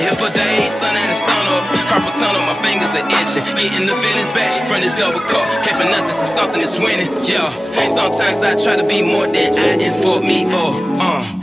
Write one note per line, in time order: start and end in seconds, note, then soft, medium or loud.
0.00 0.29 A1 loud
0.00 0.26 A2 medium
0.00 0.29 A2 loud
0.00 1.17 C#4 medium
0.00 1.18 E4 medium
0.00 0.11 A4 medium
0.00 1.19 C#5 medium
0.00 0.11 F#5 loud
0.10 0.21 C#4 medium
0.10 0.20 G#4 medium
0.10 0.34 C#5 medium
0.10 0.33 E5 loud
0.32 0.74 A1 loud
0.32 0.70 A2 medium
0.32 0.73 A2 loud
0.32 0.43 C#4 medium
0.32 0.39 E4 loud
0.32 0.42 A4 loud
0.32 0.37 C#5 loud
0.43 0.56 F#4 loud
0.43 0.56 B4 medium
0.43 0.56 D5 loud
0.54 0.65 C#4 medium
0.54 0.68 B4 loud
0.54 0.65 E5 medium
0.54 0.67 G#5 loud
0.66 0.79 C#5 medium
0.66 0.71 F#5 medium
0.66 0.79 A5 medium
0.78 1.18 A1 loud
0.78 1.19 A2 loud
0.78 1.15 A2 medium
0.78 0.88 C#4 medium
0.78 1.01 D5 loud
0.78 1.02 G#5 loud
0.78 0.86 B5 loud
1.00 1.10 C#4 medium
1.00 1.24 E5 loud
1.00 1.23 A5 loud
1.00 1.23 C#6 loud
1.19 2.51 D4 medium
1.19 2.52 E4 medium
1.19 2.53 B4 medium
1.19 1.33 B5 loud
1.19 1.34 D6 loud
1.23 1.63 B1 loud
1.23 1.60 B2 medium
1.23 1.63 B2 medium
1.23 1.33 D4 medium
1.23 1.35 G#5 loud
1.33 1.47 G#5 medium
1.33 1.46 C#6 loud
1.33 1.46 E6 loud
1.44 1.55 D4 medium
1.44 1.67 D6 loud
1.44 1.68 F#6 loud
1.49 1.69 A5 loud
1.66 2.07 B1 loud
1.66 2.04 B2 medium
1.66 2.08 B2 loud
1.66 1.77 D4 medium
1.66 1.91 B5 loud
1.66 1.91 E6 loud
1.66 1.90 G#6 loud
1.89 2.00 D4 medium
1.89 2.03 G#5 loud
1.89 2.01 C#6 loud
1.89 2.01 E6 loud
2.00 2.13 E5 loud
2.00 2.14 A5 medium
2.00 2.13 C#6 loud
2.12 2.52 B1 medium
2.12 2.49 B2 medium
2.12 2.53 B2 loud
2.12 2.22 D4 medium
2.12 2.34 G#5 medium
2.12 2.36 B5 loud
2.12 2.35 D6 loud
2.34 2.44 D4 medium
2.34 2.46 G#5 loud
2.34 2.45 C#6 loud
2.34 2.46 E6 loud
2.46 2.57 F#5 medium
2.46 2.56 B5 loud
2.46 2.58 D6 loud
2.53 3.85 C#4 medium
2.53 3.86 E4 medium
2.53 3.87 A4 medium
2.53 2.79 E5 loud
2.53 2.79 A5 loud
2.53 2.79 C#6 loud
2.57 2.97 C#2 loud
2.57 2.67 C#4 medium
2.79 2.89 C#4 medium
2.79 2.92 D5 loud
2.79 2.90 G#5 medium
2.79 2.91 B5 loud
2.91 3.03 C#5 medium
2.91 3.01 F#5 loud
2.91 2.97 A5 medium
3.02 3.42 C#2 loud
3.02 3.11 C#4 medium
3.02 3.24 A5 loud
3.02 3.24 C#6 loud
3.02 3.24 E6 loud
3.26 3.34 C#4 medium
3.46 3.86 C#2 loud
3.46 3.87 C#2 medium
3.46 3.56 C#4 medium
3.70 3.78 C#4 medium
3.88 4.31 D2 medium
3.88 4.31 D2 loud
3.88 4.32 B3 medium
3.88 4.33 F#4 medium
3.88 4.35 B4 medium
3.88 3.96 B5 loud
3.88 4.12 D6 loud
3.92 4.29 D2 medium
3.92 4.01 B3 medium
3.92 4.00 F#5 loud
4.12 4.23 B3 medium
4.12 4.25 E5 loud
4.12 4.24 A5 medium
4.12 4.25 C#6 loud
4.25 4.29 D5 medium
4.25 4.37 G#5 loud
4.25 4.31 B5 medium
4.32 4.76 D#2 loud
4.32 4.77 D#2 medium
4.32 4.77 C4 medium
4.32 4.79 F#4 medium
4.32 4.80 A4 medium
4.32 4.60 F#5 loud
4.32 4.59 A5 loud
4.37 4.74 D#2 medium
4.37 4.45 C4 medium
4.37 4.59 C5 loud
4.59 4.68 C4 medium
4.59 4.71 B4 medium
4.59 4.69 E5 medium
4.59 4.71 G#5 medium
4.70 4.83 A4 medium
4.70 4.75 D#5 medium
4.70 4.83 F#5 medium
4.77 5.23 B3 soft
4.77 5.23 E4 medium
4.77 5.26 G#4 medium
4.77 5.02 G#5 medium
4.77 4.89 B5 medium
4.82 5.22 E1 medium
4.82 5.19 E2 medium
4.82 5.22 E2 medium
4.82 4.91 B3 medium
4.82 5.05 E5 medium
5.03 5.14 B3 medium
5.03 5.13 B4 medium
5.03 5.09 E5 medium
5.03 5.27 G#5 medium
5.23 5.68 A2 medium
5.23 6.59 C#4 medium
5.23 6.59 E4 medium
5.23 6.60 A4 medium
5.23 6.40 C#5 medium
5.23 6.38 E5 medium
5.27 5.68 A1 medium
5.27 5.65 A2 medium
5.27 5.36 C#4 medium
5.27 6.40 A5 loud
5.51 5.59 C#4 medium
5.73 6.14 A1 medium
5.73 6.14 A2 medium
5.73 6.11 A2 medium
5.73 5.81 C#4 medium
5.96 6.04 C#4 medium
6.18 6.59 A1 medium
6.18 6.56 A2 medium
6.18 6.60 A2 medium
6.18 6.27 C#4 medium
6.40 6.50 C#4 medium
6.40 6.52 E5 medium
6.54 6.63 D5 medium
6.63 6.72 F#1 soft
6.63 6.85 F#2 soft
6.63 6.73 F#2 soft
6.63 6.86 A3 soft
6.63 6.86 C#4 soft
6.63 6.86 F#4 soft
6.63 6.69 C#5 medium
6.86 6.95 F#1 soft
6.86 7.07 F#2 soft
6.86 6.95 F#2 soft
6.86 7.10 F#3 soft
6.86 7.10 A3 soft
6.86 7.10 A4 soft
6.86 6.92 E5 medium
6.97 7.10 D5 medium
7.09 7.17 F#1 soft
7.09 7.30 F#2 soft
7.09 7.17 F#2 soft
7.09 7.33 A3 soft
7.09 7.51 C#4 soft
7.09 7.33 C#4 soft
7.09 7.32 F#4 soft
7.09 7.51 F#4 soft
7.09 7.51 A4 soft
7.09 7.30 C#5 medium
7.30 7.40 F#1 soft
7.30 7.40 F#2 soft
7.30 7.52 F#2 soft
7.30 7.55 F#3 soft
7.30 7.56 A3 soft
7.30 7.54 A4 soft
7.30 7.36 B4 soft
7.54 7.62 F#1 soft
7.54 7.62 F#2 soft
7.54 7.75 F#2 soft
7.54 7.76 A3 soft
7.54 7.96 C#4 soft
7.54 7.77 C#4 soft
7.54 7.75 F#4 soft
7.54 7.96 F#4 soft
7.54 7.96 A4 soft
7.54 7.78 C#5 medium
7.77 7.85 F#1 soft
7.77 7.85 F#2 soft
7.77 7.97 F#2 soft
7.77 8.00 F#3 soft
7.77 8.01 A3 soft
7.77 7.97 A4 soft
7.77 7.88 D5 medium
7.89 8.01 E5 medium
7.99 8.07 A1 soft
7.99 8.07 A2 soft
7.99 8.20 A2 soft
7.99 8.21 A3 soft
7.99 8.21 C#4 soft
7.99 8.20 A4 soft
7.99 8.23 F#5 medium
8.21 8.29 A1 soft
8.21 8.30 A2 soft
8.21 8.43 A2 soft
8.21 8.45 F#3 soft
8.21 8.45 A3 soft
8.21 8.44 F#4 soft
8.21 8.46 D5 medium
8.43 8.52 A1 soft
8.43 8.52 A2 soft
8.43 8.65 A2 soft
8.43 8.67 A3 soft
8.43 8.67 C#4 soft
8.43 8.86 C#4 soft
8.43 8.86 F#4 soft
8.43 8.66 A4 soft
8.43 8.86 C#5 soft
8.43 8.67 E5 medium
8.66 8.74 A1 soft
8.66 8.75 A2 soft
8.66 8.87 A2 soft
8.66 8.90 F#3 soft
8.66 8.89 A3 soft
8.66 8.89 F#4 soft
8.66 8.78 F#5 medium
8.78 8.83 G#5 medium
8.89 8.97 A1 soft
8.89 8.97 A2 soft
8.89 9.10 A2 soft
8.89 9.10 A3 soft
8.89 9.10 C#4 soft
8.89 9.30 C#4 soft
8.89 9.30 F#4 soft
8.89 9.10 A4 soft
8.89 9.31 C#5 soft
8.89 8.95 F#5 medium
9.11 9.19 A1 soft
9.11 9.20 A2 soft
9.11 9.32 A2 soft
9.11 9.34 F#3 soft
9.11 9.34 A3 soft
9.11 9.34 F#4 soft
9.11 9.22 A5 medium
9.23 9.33 G#5 medium
9.33 9.41 B1 medium
9.33 9.42 B2 medium
9.33 9.54 B2 soft
9.33 9.55 D3 soft
9.33 9.56 D4 soft
9.33 9.54 B4 soft
9.33 9.54 F#5 medium
9.54 9.64 B1 soft
9.54 9.76 B2 soft
9.54 9.64 B2 soft
9.54 9.79 F#3 soft
9.54 9.78 B3 soft
9.54 9.79 F#4 soft
9.54 9.69 A5 medium
9.68 9.79 G#5 medium
9.77 9.86 B1 medium
9.77 9.86 B2 soft
9.77 9.98 B2 soft
9.77 10.01 D3 soft
9.77 10.01 D4 soft
9.77 10.19 D4 soft
9.77 10.19 F#4 soft
9.77 10.19 B4 soft
9.77 10.01 B4 soft
9.77 9.98 F#5 medium
9.99 10.08 B1 soft
9.99 10.08 B2 soft
9.99 10.21 B2 soft
9.99 10.23 F#3 soft
9.99 10.23 B3 soft
9.99 10.23 F#4 soft
9.99 10.05 E5 medium
10.22 10.31 B1 soft
10.22 10.30 B2 medium
10.22 10.44 B2 soft
10.22 10.44 D3 soft
10.22 10.44 D4 soft
10.22 10.64 D4 soft
10.22 10.64 F#4 soft
10.22 10.44 B4 soft
10.22 10.65 B4 soft
10.22 10.46 F#5 medium
10.44 10.53 B1 soft
10.44 10.53 B2 soft
10.44 10.65 B2 soft
10.44 10.68 F#3 soft
10.44 10.65 B3 soft
10.44 10.68 F#4 soft
10.44 10.56 G#5 medium
10.58 10.63 A5 medium
10.66 10.76 D2 medium
10.66 10.75 D3 medium
10.66 10.88 D3 soft
10.66 10.89 D3 soft
10.66 10.88 B3 soft
10.66 10.89 D4 soft
10.66 10.88 B5 medium
10.89 10.97 D2 soft
10.89 10.97 D3 medium
10.89 11.10 D3 soft
10.89 11.11 F#3 soft
10.89 11.11 D4 soft
10.89 11.11 F#4 soft
10.89 11.11 G#5 medium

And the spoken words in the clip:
here for days, sun and the sun up. Carpal tunnel, my fingers are itching. Getting the feelings back from this double cup. Came for nothing, so something is winning. Yeah. Sometimes I try to be more than I and for me. Oh, uh.